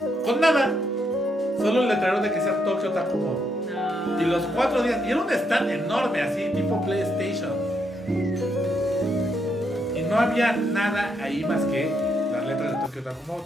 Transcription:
Already playing: fm electric piano G#3 D#4 F#4 B4
0.06 soft synth lead B4
0.66 fm electric piano G#3 D#4 F#4 B4
0.98 soft synth lead B4
1.13 soft synth lead C#5
1.59 fm electric piano G#3 D#4 F#4 B4, soft synth lead D#5
1.76 soft synth lead F#5
2.22 soft synth lead D#5
2.38 soft synth lead D#5
2.84 soft synth lead C#5
3.13 fm electric piano G#3 D#4 F#4 G#4, soft synth lead B4
3.77 soft synth lead F#5
4.06 fm electric piano G#3 D4 F4 A#4, soft synth lead F5
4.54 soft synth lead D#5
4.70 soft synth lead D5
4.85 soft synth lead F5
5.31 soft synth lead D5
5.60 fm electric piano G#3 D4 F4 A#4
5.93 soft synth lead D5
6.09 soft synth lead D5
6.53 fm electric piano G#2 F#3 C#4 D#4 A#4, soft synth lead D#5
6.70 soft synth lead F#5
6.86 soft synth lead D#5
7.48 soft synth lead C#5
8.08 fm electric piano G#2 F#3 C#4 D#4 F4
8.16 fm electric piano F#4
8.41 soft synth lead B4
8.55 soft synth lead C#5
9.01 fm electric piano G#2 F#3 B3 D#4 G#4, soft synth lead D#5
9.33 soft synth lead A#4
9.64 soft synth lead B4
9.96 soft synth lead D#5
10.24 fm electric piano G#3 A#3 D#4 A#4
10.55 fm electric piano G#3 A#3 D#4 A#4
11.43 soft synth lead D#5
11.48 fm electric piano G#3 C#4 E4 C#5, soft synth lead C#5
11.81 soft synth lead D#5
12.42 soft synth lead E5
12.74 soft synth lead G#5

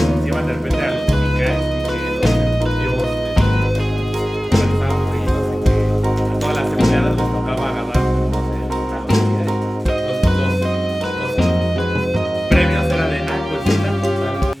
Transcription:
Already playing: fingered electric bass D#2, clean electric guitar C#3 B3 D#4 F4, tonewheel organ F3 G#3 B3 D#4, grand piano D#4 F4 B4, lead electric guitar C#5
0.31 grand piano D#4 F4 B4, ride
0.69 grand piano D#4 F4 B4, kick, ride
0.74 lead electric guitar D#5
1.07 fingered electric bass C#2, grand piano D#4 F4 G#4, kick, ride
1.13 lead electric guitar B4
1.45 grand piano D#4 F4 B4, ride
1.50 lead electric guitar D#5
1.84 grand piano D#4 F4 B4, snare, ride
1.89 lead electric guitar B4
2.22 fingered electric bass A#1, clean electric guitar C#3 B3 D#4 F4, grand piano D#4 F4 B4, lead electric guitar D#5, snare, ride
2.60 grand piano D#4 F4 A#4, ride
2.66 lead electric guitar B4
2.98 grand piano D#4 F4 B4, ride
3.04 lead electric guitar D#5
3.36 fingered electric bass G#1, clean electric guitar G#2 F#3 A#3 C4, tonewheel organ G#3 C4 D#4 F#4, grand piano C4 F#4 A#4, kick, ride
3.41 lead electric guitar B4
3.75 grand piano C4 F#4 C5, ride
3.80 lead electric guitar G#4
4.13 grand piano C4 F#4 A#4, ride
4.51 fingered electric bass F#1, clean electric guitar G#2 F#3 A#3 C4, grand piano C4 F#4 A#4, snare, ride
4.88 grand piano C4 F#4 A#4, ride
5.26 grand piano C4 F#4 C5, kick, ride
5.65 fingered electric bass G#1, grand piano C4 F#4 C5, kick, ride
6.03 grand piano C4 F#4 A#4, ride
6.42 grand piano C4 F#4 A#4, ride
6.79 fingered electric bass A#1, clean electric guitar G#2 F#3 A#3 C4, grand piano C4 F#4 A#4, ride
6.83 snare
7.18 grand piano C4 F#4 A#4, ride
7.57 grand piano C4 F#4 A#4, ride
7.94 fingered electric bass C2, tonewheel organ G#3 C4 D#4 F#4, grand piano C4 F#4 C5, kick, ride
8.31 grand piano C4 F#4 A#4, ride
8.70 grand piano C4 F#4 A#4, ride
9.09 fingered electric bass G#2, clean electric guitar G#2 F#3 A#3 C4, grand piano C4 F#4 A#4, ride
9.13 snare
9.47 grand piano C4 F#4 A#4, ride
9.85 grand piano C4 F#4 C5, kick, ride
9.89 lead electric guitar D#5
10.23 fingered electric bass F#2, grand piano C4 F#4 A#4, kick, ride
10.28 lead electric guitar B4
10.61 grand piano C4 F#4 C5, ride
10.65 lead electric guitar D#5
11.00 grand piano C4 F#4 A#4, lead electric guitar B4, snare, ride
11.38 fingered electric bass F2, clean electric guitar G#2 F#3 A#3 C4, grand piano C4 F#4 A#4, lead electric guitar D#5, snare
11.76 grand piano C4 F#4 G#4, lead electric guitar B4, high tom
11.95 mid tom
12.14 grand piano C4 F#4 A#4, lead electric guitar D#5, mid tom
12.51 fingered electric bass D#2, clean electric guitar D#3 G3 C#4 F4, tonewheel organ G3 C#4 F4 G4, grand piano C#4 F4 G4, saxophone section G4 C#5 F5, kick, ride
12.56 lead electric guitar B4
12.90 grand piano C#4 F4 G4, lead electric guitar G4, ride
13.28 grand piano C#4 F4 A#4, ride
13.65 fingered electric bass G2, clean electric guitar D#3 G3 C#4 F4, grand piano C#4 F4 G4, snare, ride
14.03 grand piano C#4 F4 G4, ride
14.41 grand piano C#4 F4 G4, kick, ride

